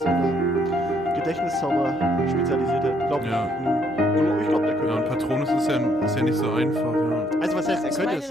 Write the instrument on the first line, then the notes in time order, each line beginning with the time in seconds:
upright piano
0.06 F2 F5
0.22 G4
0.39 F4
0.55 G4
0.72 F5
0.89 G4
1.05 F5
1.21 C5
1.38 F5
1.53 G5
1.70 D#4 F5
1.85 C5
2.00 F2 F5
2.18 C3 G4
2.34 F4
2.51 G4
2.68 F5
2.84 G4
3.00 F5
3.16 C5
3.32 F5
3.49 G5
3.66 D#4 F5
3.82 C5
3.98 G#2 D#5
4.14 D#4 A#4
4.30 G#4
4.46 D#4 A#4
4.63 D#5
4.79 D#4 A#4
4.97 D#5
5.14 D#4 C5
5.30 D#5
5.48 D#4 F5
5.66 D4 D#5
5.83 D#4 C5
6.01 G#2 D#5
6.21 D#3 A#4
6.39 G#4
6.56 D#4 A#4
6.76 D#5
6.93 D#4 A#4
7.11 D#5
7.31 D#4 C5
7.48 D#5
7.65 D#4 F5
7.83 D4 D#5
8.01 D#4 C5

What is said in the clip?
seine Gedächtniszauber spezialisiert hat. Glaube ich, Ja. nö. Ich glaube, der könnte Ja, und das nicht. Patronus ist ja, ist ja nicht so einfach, ja. Also was Ja, heißt, er könnte es